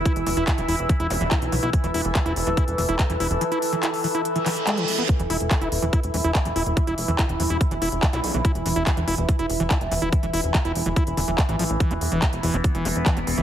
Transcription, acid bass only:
\new Staff \with { instrumentName = "Acid bass" } { \clef bass \time 4/4 \tempo 4 = 143 e'16 r16 e16 e'16 r16 e16 e'16 r16 e16 e'16 r16 e16 e'16 r16 e16 e'16 | r16 e16 e'16 r16 e16 e'16 r16 e16 e'16 r16 e16 e'16 r16 e16 e'16 r16 | e16 e'16 r16 e16 e'16 r16 e16 e'16 r16 e16 e16 r16 gis16 e16 r16 b16 | r16 e16 e'16 r16 e16 e'16 r16 e16 e'16 r16 e16 e'16 r16 e16 e'16 r16 |
e16 e'16 r16 e16 e'16 r16 e16 e'16 r16 e16 e'16 r16 e16 e'16 r16 e16 | e'16 r16 e16 e'16 r16 e16 e'16 r16 e16 e'16 r16 e16 e'16 r16 e16 e'16 | r16 e16 e'16 r16 e16 e'16 r16 e16 e'16 r16 d16 e16 r16 e16 f16 r16 | e16 f'16 r16 e16 f'16 r16 e16 f'16 r16 e16 f'16 r16 e16 f'16 r16 e16 | }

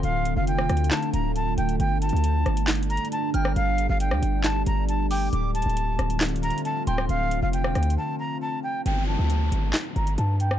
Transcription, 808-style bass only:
\new Staff \with { instrumentName = "808-style bass" } { \clef bass \time 4/4 \key g \minor \tempo 4 = 136 d,,8. f,,8 e,,16 d,8 r8 d,,4 d,,8 | g,,8. d,8. g,,4~ g,,16 r8. g,,8 | g,,8. g,,8 d,16 g,,4 g,,4. | d,,8. d,,8. d,,4~ d,,16 r8. d,,8 |
d,,8. f,,8 e,,16 d,8 r2 | g,,8. d,8. g,,8 r8 g,,8 g,4 | }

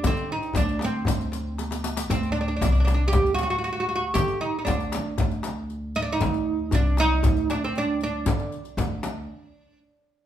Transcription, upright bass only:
\new Staff \with { instrumentName = "Upright bass" } { \clef bass \time 4/4 \tempo 4 = 117 d8 r8 d,4 d,2 | d,4 c,4 d,2 | d8 r8 d,4 d,2 | d,4 c,4 d,2 |
d8 r8 d,4 r2 | }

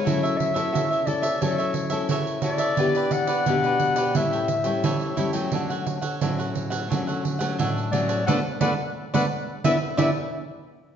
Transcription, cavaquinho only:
\new Staff \with { instrumentName = "Cavaquinho" } { \time 4/4 \key fis \minor \tempo 4 = 88 <fis' a' cis'' e''>16 <a' cis'' e''>16 r16 <a' cis'' e''>16 <fis' a' cis'' e''>16 <a' cis'' e''>8 <a' cis'' e''>16 <fis' a' cis'' e''>16 <a' cis'' e''>16 r16 <a' cis'' e''>16 <fis' a' cis'' e''>8 <fis' a' cis'' e''>16 <a' cis'' e''>16 | <e' g' b' d''>16 <g' b' d''>16 r16 <g' b' d''>16 <e' g' b' d''>16 <g' b' d''>8 <g' b' d''>16 <e' a' cis'' g''>16 <a' cis'' g''>16 r16 <a' cis'' g''>16 <e' a' cis'' g''>8 <e' a' cis'' g''>16 <a' cis'' g''>16 | <d' a' cis'' fis''>16 <a' cis'' fis''>16 r16 <a' cis'' fis''>16 <d' a' cis'' fis''>16 <a' cis'' fis''>8 <a' cis'' fis''>16 <d' a' cis'' fis''>16 <a' cis'' fis''>16 r16 <a' cis'' fis''>16 <d' a' cis'' fis''>8 <d' a' cis'' fis''>16 <a' cis'' fis''>16 | <a' b' d''>16 r16 <a' b' d''>16 r8 <a' b' d''>16 r8 <b' d'' e''>16 r16 <b' d'' e''>16 r4 r16 | }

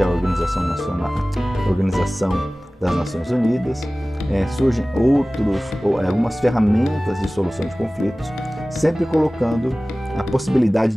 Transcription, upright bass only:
\new Staff \with { instrumentName = "Upright bass" } { \clef bass \time 4/4 \key g \major \tempo 4 = 158 g,,4. d,4. g,,4 | g,,8 r8 g,,8 r8 d,8 r4 d,8 | r4. d,4. cis,4~ | cis,4. c,4 c,8 b,,4~ |
b,,4. fis,4. fis,4~ | fis,4. b,,4. e,4~ | e,4. b,,4. d,4 | }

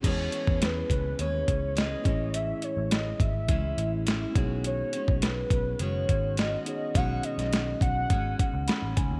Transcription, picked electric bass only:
\new Staff \with { instrumentName = "Picked electric bass" } { \clef bass \time 4/4 \key b \mixolydian \tempo 4 = 104 e,8 r16 e,8. cis,8 dis,8 cis,4 a,,8~ | a,,8 r16 a,,8. gis,,8 cis,8 a,,4 b,,8~ | b,,8 r16 b,,8. b,,8 fis,,8 gis,,4 r8 | b,,8 r16 b,,8. b,,8 gis,,8 r16 cis,16 r16 a,,16 cis,16 dis,16 | }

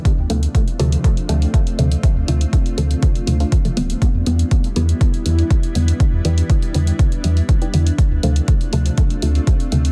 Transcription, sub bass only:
\new Staff \with { instrumentName = "Sub bass" } { \clef bass \time 4/4 \key d \dorian \tempo 4 = 121 r16 d,16 d,16 r8. d,16 r8. d,16 r8. d,16 r16 | r16 d,16 d,16 r8. d,16 r8. d,16 r8. d,,16 r16 | r16 e,16 e,16 r8. e,16 r8. e,16 r8. e,16 r16 | r16 e,16 e,16 r8. e,16 r8. e,16 r8. e,16 r16 |
r16 d,16 d,16 r8. d,16 r8. d,16 r8. d,16 r16 | }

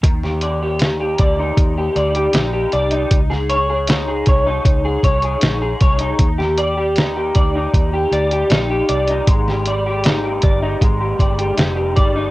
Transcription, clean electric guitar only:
\new Staff \with { instrumentName = "Clean electric guitar" } { \time 4/4 \key ees \major \tempo 4 = 78 ees16 g'16 d''16 g'16 ees'16 g'16 d''16 ees'8 g'16 d''16 g'16 ees'16 g'16 d''16 ees'16 | r16 aes'16 des''16 aes'16 ees'16 aes'16 des''16 ees'8 aes'16 des''16 aes'16 ees'16 aes'16 des''16 ees'16 | r16 g'16 d''16 g'16 ees'16 g'16 d''16 ees'8 g'16 d''16 g'16 ees'16 g'16 d''16 ees'16 | aes16 g'16 d''16 g'16 ees'16 g'16 d''16 ees'16 aes16 g'16 d''16 g'16 ees'16 g'16 d''16 ees'16 | }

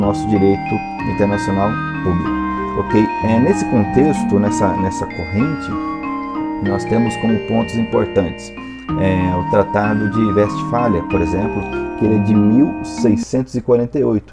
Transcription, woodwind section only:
\new Staff \with { instrumentName = "Woodwind section" } { \clef bass \time 7/8 \key ees \mixolydian \tempo 4 = 95 << { ees'2.~ ees'8~ | ees'2.~ ees'8 | des'2.~ des'8 | d'2.~ d'8 |
ees'2.~ ees'8~ | ees'2.~ ees'8 | } \\ { <des g>2.~ <des g>8 | <c bes>2.~ <c bes>8 | <bes, aes>2.~ <bes, aes>8~ | <bes, aes>2.~ <bes, aes>8 |
<des g>2.~ <des g>8 | <c bes>2.~ <c bes>8 | } >> }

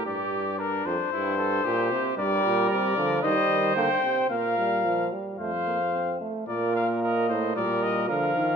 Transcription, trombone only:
\new Staff \with { instrumentName = "Trombone" } { \clef bass \time 4/4 \key bes \major \tempo 4 = 112 r1 | g4. f8 g4 bes8 c'8 | bes8 g8 f8 g8 a8 bes8 c'8 a8 | bes2 g4 f4 | }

